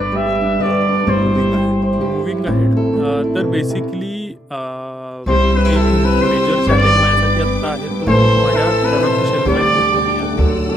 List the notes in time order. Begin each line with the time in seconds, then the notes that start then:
Already playing: G1 G2 B3 D4 B4
0.00 D5
0.12 G3 G4
0.16 E5
0.41 D4
0.59 D3 G4 B4 D5
0.89 D4
1.06 G1 G2 G3 C4 E4 G4 C5
1.35 E4 G4
1.53 G3 G4
1.82 E4 C5
2.00 G2 G4
2.30 E4
2.47 A1 A2 C4 E4
2.77 E4 A4
2.93 A3 A4
3.24 E4
3.41 B2 A4
3.70 C3 E4
5.26 C2 C3 G3 C4 E4 G4 C5 G5 E6
5.56 G3 D4 B4
5.65 E4
5.75 E4 G4 A4
6.04 C4 B4
6.22 G3 G4 C5
6.50 C4
6.67 G1 G2 G3 B4 D5 D6
6.97 G3 D4
7.15 D4 B4
7.44 B3
7.62 G3
7.90 G2 B3
8.04 A1 A2 E3 C5 A5 E6
8.08 A4 C5
8.36 E3 E4
8.53 E4 A4
8.81 C4 B4
8.97 B2 E3
9.04 C5
9.27 C3 C4
9.45 D2 D3 G3 G4 A4 D5 G5 D6
9.75 G3 G4
9.93 D4 G4
10.21 A3 D4
10.37 D2 D3 F#3 A4 D5 F#5 E6
10.69 A3 E4